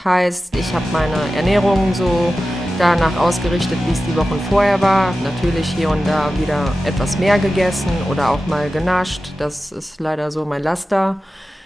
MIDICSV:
0, 0, Header, 1, 4, 480
1, 0, Start_track
1, 0, Tempo, 610998
1, 427, Time_signature, 4, 2, 24, 8
1, 8555, End_track
2, 0, Start_track
2, 0, Title_t, "Distorted electric guitar"
2, 0, Program_c, 0, 30
2, 420, Note_on_c, 0, 47, 91
2, 431, Note_on_c, 0, 54, 104
2, 441, Note_on_c, 0, 59, 96
2, 653, Note_off_c, 0, 59, 0
2, 656, Note_on_c, 0, 59, 57
2, 676, Note_off_c, 0, 54, 0
2, 679, Note_on_c, 0, 54, 54
2, 890, Note_off_c, 0, 47, 0
2, 893, Note_on_c, 0, 47, 65
2, 901, Note_off_c, 0, 54, 0
2, 905, Note_on_c, 0, 54, 65
2, 912, Note_off_c, 0, 59, 0
2, 915, Note_on_c, 0, 59, 73
2, 1598, Note_off_c, 0, 59, 0
2, 1608, Note_on_c, 0, 59, 70
2, 1629, Note_off_c, 0, 54, 0
2, 1632, Note_on_c, 0, 54, 56
2, 1846, Note_off_c, 0, 47, 0
2, 1856, Note_on_c, 0, 47, 69
2, 1864, Note_off_c, 0, 54, 0
2, 1867, Note_on_c, 0, 54, 70
2, 1868, Note_off_c, 0, 59, 0
2, 1878, Note_on_c, 0, 59, 72
2, 2078, Note_off_c, 0, 59, 0
2, 2087, Note_on_c, 0, 59, 60
2, 2108, Note_off_c, 0, 54, 0
2, 2111, Note_on_c, 0, 54, 53
2, 2316, Note_off_c, 0, 47, 0
2, 2325, Note_on_c, 0, 47, 86
2, 2335, Note_off_c, 0, 54, 0
2, 2339, Note_on_c, 0, 54, 112
2, 2340, Note_off_c, 0, 59, 0
2, 2350, Note_on_c, 0, 59, 95
2, 2560, Note_off_c, 0, 59, 0
2, 2569, Note_on_c, 0, 59, 67
2, 2587, Note_off_c, 0, 54, 0
2, 2590, Note_on_c, 0, 54, 60
2, 2805, Note_off_c, 0, 47, 0
2, 2815, Note_on_c, 0, 47, 60
2, 2825, Note_off_c, 0, 54, 0
2, 2825, Note_off_c, 0, 59, 0
2, 2828, Note_on_c, 0, 54, 69
2, 2835, Note_on_c, 0, 59, 76
2, 3528, Note_off_c, 0, 59, 0
2, 3537, Note_on_c, 0, 59, 73
2, 3554, Note_off_c, 0, 54, 0
2, 3558, Note_on_c, 0, 54, 61
2, 3772, Note_off_c, 0, 47, 0
2, 3781, Note_on_c, 0, 47, 75
2, 3793, Note_off_c, 0, 54, 0
2, 3794, Note_off_c, 0, 59, 0
2, 3796, Note_on_c, 0, 54, 66
2, 3803, Note_on_c, 0, 59, 71
2, 4014, Note_off_c, 0, 59, 0
2, 4024, Note_on_c, 0, 59, 62
2, 4041, Note_off_c, 0, 54, 0
2, 4044, Note_on_c, 0, 54, 50
2, 4249, Note_off_c, 0, 47, 0
2, 4251, Note_off_c, 0, 59, 0
2, 4263, Note_on_c, 0, 42, 98
2, 4275, Note_on_c, 0, 49, 106
2, 4282, Note_off_c, 0, 54, 0
2, 4285, Note_on_c, 0, 54, 113
2, 4499, Note_off_c, 0, 54, 0
2, 4502, Note_on_c, 0, 54, 66
2, 4518, Note_off_c, 0, 49, 0
2, 4528, Note_on_c, 0, 49, 57
2, 4742, Note_off_c, 0, 42, 0
2, 4745, Note_on_c, 0, 42, 68
2, 4748, Note_off_c, 0, 49, 0
2, 4757, Note_on_c, 0, 49, 64
2, 4763, Note_off_c, 0, 54, 0
2, 4766, Note_on_c, 0, 54, 81
2, 5458, Note_off_c, 0, 54, 0
2, 5461, Note_on_c, 0, 54, 73
2, 5477, Note_off_c, 0, 49, 0
2, 5487, Note_on_c, 0, 49, 70
2, 5701, Note_off_c, 0, 42, 0
2, 5704, Note_on_c, 0, 42, 73
2, 5705, Note_off_c, 0, 49, 0
2, 5714, Note_on_c, 0, 49, 76
2, 5722, Note_off_c, 0, 54, 0
2, 5725, Note_on_c, 0, 54, 75
2, 5938, Note_off_c, 0, 54, 0
2, 5941, Note_on_c, 0, 54, 57
2, 5956, Note_off_c, 0, 49, 0
2, 5965, Note_on_c, 0, 49, 53
2, 6184, Note_off_c, 0, 42, 0
2, 6187, Note_on_c, 0, 42, 104
2, 6188, Note_off_c, 0, 49, 0
2, 6197, Note_on_c, 0, 49, 106
2, 6200, Note_off_c, 0, 54, 0
2, 6210, Note_on_c, 0, 54, 97
2, 6423, Note_off_c, 0, 54, 0
2, 6432, Note_on_c, 0, 54, 59
2, 6447, Note_off_c, 0, 49, 0
2, 6457, Note_on_c, 0, 49, 64
2, 6660, Note_off_c, 0, 42, 0
2, 6670, Note_on_c, 0, 42, 61
2, 6673, Note_off_c, 0, 49, 0
2, 6682, Note_on_c, 0, 49, 70
2, 6686, Note_off_c, 0, 54, 0
2, 6696, Note_on_c, 0, 54, 62
2, 7378, Note_off_c, 0, 54, 0
2, 7388, Note_on_c, 0, 54, 72
2, 7398, Note_off_c, 0, 49, 0
2, 7408, Note_on_c, 0, 49, 67
2, 7613, Note_off_c, 0, 42, 0
2, 7622, Note_on_c, 0, 42, 72
2, 7627, Note_off_c, 0, 49, 0
2, 7637, Note_off_c, 0, 54, 0
2, 7637, Note_on_c, 0, 49, 76
2, 7646, Note_on_c, 0, 54, 71
2, 7849, Note_off_c, 0, 54, 0
2, 7858, Note_on_c, 0, 54, 63
2, 7872, Note_off_c, 0, 49, 0
2, 7882, Note_on_c, 0, 49, 48
2, 8088, Note_off_c, 0, 54, 0
2, 8090, Note_off_c, 0, 42, 0
2, 8100, Note_off_c, 0, 49, 0
2, 8555, End_track
3, 0, Start_track
3, 0, Title_t, "Picked electric bass"
3, 0, Program_c, 1, 34
3, 428, Note_on_c, 1, 35, 103
3, 629, Note_off_c, 1, 35, 0
3, 668, Note_on_c, 1, 35, 78
3, 869, Note_off_c, 1, 35, 0
3, 907, Note_on_c, 1, 35, 94
3, 1108, Note_off_c, 1, 35, 0
3, 1145, Note_on_c, 1, 35, 97
3, 1347, Note_off_c, 1, 35, 0
3, 1382, Note_on_c, 1, 35, 96
3, 1585, Note_off_c, 1, 35, 0
3, 1623, Note_on_c, 1, 30, 84
3, 1825, Note_off_c, 1, 30, 0
3, 1865, Note_on_c, 1, 35, 98
3, 2067, Note_off_c, 1, 35, 0
3, 2096, Note_on_c, 1, 42, 93
3, 2301, Note_off_c, 1, 42, 0
3, 2349, Note_on_c, 1, 35, 109
3, 2751, Note_off_c, 1, 35, 0
3, 2824, Note_on_c, 1, 35, 92
3, 3228, Note_off_c, 1, 35, 0
3, 3309, Note_on_c, 1, 35, 94
3, 3510, Note_off_c, 1, 35, 0
3, 3545, Note_on_c, 1, 35, 89
3, 3747, Note_off_c, 1, 35, 0
3, 3797, Note_on_c, 1, 35, 92
3, 3994, Note_off_c, 1, 35, 0
3, 4033, Note_on_c, 1, 35, 84
3, 4232, Note_off_c, 1, 35, 0
3, 4275, Note_on_c, 1, 30, 103
3, 4473, Note_off_c, 1, 30, 0
3, 4518, Note_on_c, 1, 30, 88
3, 4715, Note_off_c, 1, 30, 0
3, 4751, Note_on_c, 1, 30, 98
3, 4952, Note_off_c, 1, 30, 0
3, 4998, Note_on_c, 1, 30, 91
3, 5196, Note_off_c, 1, 30, 0
3, 5242, Note_on_c, 1, 30, 93
3, 5438, Note_off_c, 1, 30, 0
3, 5475, Note_on_c, 1, 37, 81
3, 5674, Note_off_c, 1, 37, 0
3, 5724, Note_on_c, 1, 30, 90
3, 5919, Note_off_c, 1, 30, 0
3, 5966, Note_on_c, 1, 37, 93
3, 6161, Note_off_c, 1, 37, 0
3, 6193, Note_on_c, 1, 30, 99
3, 6595, Note_off_c, 1, 30, 0
3, 6685, Note_on_c, 1, 30, 93
3, 7081, Note_off_c, 1, 30, 0
3, 7153, Note_on_c, 1, 30, 96
3, 7353, Note_off_c, 1, 30, 0
3, 7394, Note_on_c, 1, 30, 83
3, 7593, Note_off_c, 1, 30, 0
3, 7624, Note_on_c, 1, 30, 91
3, 7827, Note_off_c, 1, 30, 0
3, 7872, Note_on_c, 1, 30, 96
3, 8072, Note_off_c, 1, 30, 0
3, 8555, End_track
4, 0, Start_track
4, 0, Title_t, "Drums"
4, 422, Note_on_c, 9, 36, 99
4, 424, Note_on_c, 9, 46, 68
4, 501, Note_off_c, 9, 36, 0
4, 503, Note_off_c, 9, 46, 0
4, 665, Note_on_c, 9, 46, 58
4, 744, Note_off_c, 9, 46, 0
4, 782, Note_on_c, 9, 36, 73
4, 861, Note_off_c, 9, 36, 0
4, 905, Note_on_c, 9, 46, 80
4, 913, Note_on_c, 9, 38, 121
4, 983, Note_off_c, 9, 46, 0
4, 992, Note_off_c, 9, 38, 0
4, 1141, Note_on_c, 9, 36, 80
4, 1144, Note_on_c, 9, 46, 54
4, 1219, Note_off_c, 9, 36, 0
4, 1222, Note_off_c, 9, 46, 0
4, 1381, Note_on_c, 9, 36, 112
4, 1385, Note_on_c, 9, 46, 84
4, 1460, Note_off_c, 9, 36, 0
4, 1463, Note_off_c, 9, 46, 0
4, 1622, Note_on_c, 9, 36, 74
4, 1625, Note_on_c, 9, 46, 57
4, 1700, Note_off_c, 9, 36, 0
4, 1703, Note_off_c, 9, 46, 0
4, 1861, Note_on_c, 9, 46, 72
4, 1870, Note_on_c, 9, 38, 103
4, 1940, Note_off_c, 9, 46, 0
4, 1949, Note_off_c, 9, 38, 0
4, 2106, Note_on_c, 9, 46, 60
4, 2184, Note_off_c, 9, 46, 0
4, 2344, Note_on_c, 9, 36, 104
4, 2345, Note_on_c, 9, 46, 69
4, 2422, Note_off_c, 9, 36, 0
4, 2424, Note_off_c, 9, 46, 0
4, 2587, Note_on_c, 9, 46, 52
4, 2666, Note_off_c, 9, 46, 0
4, 2704, Note_on_c, 9, 36, 81
4, 2783, Note_off_c, 9, 36, 0
4, 2823, Note_on_c, 9, 46, 79
4, 2831, Note_on_c, 9, 38, 121
4, 2901, Note_off_c, 9, 46, 0
4, 2910, Note_off_c, 9, 38, 0
4, 3066, Note_on_c, 9, 36, 80
4, 3073, Note_on_c, 9, 46, 51
4, 3144, Note_off_c, 9, 36, 0
4, 3151, Note_off_c, 9, 46, 0
4, 3198, Note_on_c, 9, 38, 34
4, 3277, Note_off_c, 9, 38, 0
4, 3306, Note_on_c, 9, 36, 106
4, 3310, Note_on_c, 9, 46, 62
4, 3385, Note_off_c, 9, 36, 0
4, 3388, Note_off_c, 9, 46, 0
4, 3545, Note_on_c, 9, 36, 74
4, 3547, Note_on_c, 9, 46, 53
4, 3624, Note_off_c, 9, 36, 0
4, 3625, Note_off_c, 9, 46, 0
4, 3784, Note_on_c, 9, 46, 61
4, 3792, Note_on_c, 9, 38, 91
4, 3862, Note_off_c, 9, 46, 0
4, 3871, Note_off_c, 9, 38, 0
4, 4028, Note_on_c, 9, 46, 52
4, 4106, Note_off_c, 9, 46, 0
4, 4270, Note_on_c, 9, 36, 93
4, 4270, Note_on_c, 9, 46, 74
4, 4348, Note_off_c, 9, 46, 0
4, 4349, Note_off_c, 9, 36, 0
4, 4514, Note_on_c, 9, 46, 50
4, 4593, Note_off_c, 9, 46, 0
4, 4633, Note_on_c, 9, 36, 83
4, 4712, Note_off_c, 9, 36, 0
4, 4752, Note_on_c, 9, 46, 75
4, 4761, Note_on_c, 9, 38, 114
4, 4831, Note_off_c, 9, 46, 0
4, 4840, Note_off_c, 9, 38, 0
4, 4995, Note_on_c, 9, 36, 81
4, 5001, Note_on_c, 9, 46, 56
4, 5074, Note_off_c, 9, 36, 0
4, 5079, Note_off_c, 9, 46, 0
4, 5236, Note_on_c, 9, 36, 101
4, 5236, Note_on_c, 9, 46, 77
4, 5315, Note_off_c, 9, 36, 0
4, 5315, Note_off_c, 9, 46, 0
4, 5475, Note_on_c, 9, 36, 80
4, 5477, Note_on_c, 9, 46, 55
4, 5554, Note_off_c, 9, 36, 0
4, 5556, Note_off_c, 9, 46, 0
4, 5710, Note_on_c, 9, 46, 73
4, 5719, Note_on_c, 9, 38, 91
4, 5789, Note_off_c, 9, 46, 0
4, 5797, Note_off_c, 9, 38, 0
4, 5956, Note_on_c, 9, 46, 65
4, 6035, Note_off_c, 9, 46, 0
4, 6195, Note_on_c, 9, 36, 93
4, 6197, Note_on_c, 9, 46, 72
4, 6274, Note_off_c, 9, 36, 0
4, 6276, Note_off_c, 9, 46, 0
4, 6437, Note_on_c, 9, 46, 54
4, 6515, Note_off_c, 9, 46, 0
4, 6554, Note_on_c, 9, 36, 80
4, 6633, Note_off_c, 9, 36, 0
4, 6667, Note_on_c, 9, 46, 77
4, 6676, Note_on_c, 9, 38, 116
4, 6746, Note_off_c, 9, 46, 0
4, 6755, Note_off_c, 9, 38, 0
4, 6910, Note_on_c, 9, 46, 56
4, 6913, Note_on_c, 9, 36, 72
4, 6988, Note_off_c, 9, 46, 0
4, 6991, Note_off_c, 9, 36, 0
4, 7153, Note_on_c, 9, 36, 115
4, 7154, Note_on_c, 9, 46, 67
4, 7232, Note_off_c, 9, 36, 0
4, 7233, Note_off_c, 9, 46, 0
4, 7392, Note_on_c, 9, 36, 71
4, 7397, Note_on_c, 9, 46, 55
4, 7471, Note_off_c, 9, 36, 0
4, 7476, Note_off_c, 9, 46, 0
4, 7635, Note_on_c, 9, 46, 64
4, 7643, Note_on_c, 9, 38, 96
4, 7713, Note_off_c, 9, 46, 0
4, 7722, Note_off_c, 9, 38, 0
4, 7872, Note_on_c, 9, 46, 54
4, 7951, Note_off_c, 9, 46, 0
4, 8555, End_track
0, 0, End_of_file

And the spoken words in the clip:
Heißt, ich habe meine Ernährung so danach ausgerichtet, wie es die Wochen vorher war. Natürlich hier und da wieder etwas mehr gegessen oder auch mal genascht. Das ist leider so mein Laster.